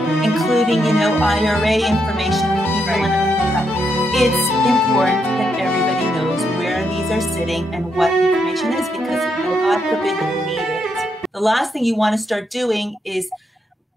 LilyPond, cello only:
\new Staff \with { instrumentName = "Cello" } { \clef bass \time 3/4 \key e \minor \tempo 4 = 161 dis8. e16 fis8. e16 dis4 | dis,4 dis,4 dis,4 | e,4 e,4 e,4 | d,4 d,4 d,4 |
c4 c4 c4 | c2 b,4 | e,2~ e,8 r8 | fis'4 e'8. d'16 e'8. b16 |
dis'8. e'16 fis'8. e'16 dis'8 g'8 | b'4 a'8. g'16 a'8. r16 | }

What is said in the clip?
including you know ira information from people Right. in america it's important that everybody knows where these are sitting and what the information is because when god forbid you need it the last thing you want to start doing is